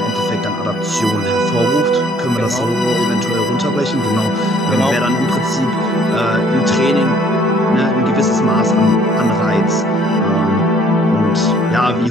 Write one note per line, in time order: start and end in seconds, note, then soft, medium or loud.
0.00 11.99 E3 medium
0.00 12.00 G3 medium
0.00 3.64 B3 medium
0.00 12.00 F#4 medium
0.00 12.01 B4 medium
0.00 12.02 B4 medium
0.00 12.03 B5 medium
3.28 12.00 A3 medium
12.00 12.08 E3 medium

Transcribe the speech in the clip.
Endeffekt dann Adaption hervorruft. Können wir genau. das so eventuell runterbrechen? Genau. Äh, genau. Wäre dann im Prinzip äh, im Training ne, ein gewisses Maß an, an Reiz. Ähm, und ja, wie